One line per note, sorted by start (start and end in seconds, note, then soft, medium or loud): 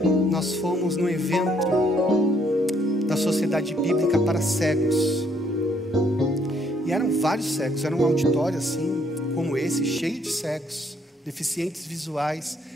0.03 2.05 F#3 medium
0.03 2.05 C#4 medium
0.03 1.30 D#4 medium
0.03 1.30 E4 medium
0.03 1.31 G#4 medium
0.03 1.31 A#4 medium
1.33 1.46 C#5 medium
1.33 1.46 A#5 medium
1.46 1.58 A#4 medium
1.46 1.58 F#5 medium
1.58 1.72 C5 medium
1.58 1.72 G#5 medium
1.72 1.97 F#4 medium
1.72 1.96 D#5 medium
1.97 2.22 E4 soft
1.97 2.22 C#5 medium
2.08 4.10 G#3 medium
2.08 3.35 C#4 medium
2.08 3.35 D#4 medium
2.08 3.36 F#4 medium
2.08 3.36 A#4 medium
3.78 3.89 C#4 medium
3.78 3.89 A#4 medium
3.89 4.03 F#4 medium
3.89 4.03 D#5 medium
4.03 4.13 F4 soft
4.03 4.27 C#5 medium
4.13 5.90 G#2 medium
4.13 5.90 C4 medium
4.13 5.90 D#4 medium
4.13 5.91 F4 medium
4.13 5.91 F#4 medium
4.13 5.91 A#4 medium
5.93 6.19 G#2 medium
5.93 6.18 C4 soft
5.93 6.19 D#4 soft
5.93 6.19 F4 soft
5.93 6.20 F#4 soft
5.93 6.20 A#4 medium
6.19 7.95 C#3 medium
6.19 7.95 C4 medium
6.19 7.95 D#4 medium
6.19 7.96 F4 medium
6.19 7.96 G#4 medium
7.99 8.24 C#3 medium
7.99 8.24 C4 soft
7.99 8.23 D#4 soft
7.99 8.25 F4 medium
7.99 8.25 A#4 medium
8.23 9.98 B2 medium
8.23 9.98 C#4 medium
8.23 9.98 D#4 medium
8.23 9.98 F#4 medium
8.23 9.98 A#4 medium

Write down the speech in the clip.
nós fomos num evento da Sociedade Bíblica para Cegos. E eram vários cegos, era um auditório assim, como esse, cheio de cegos, deficientes visuais.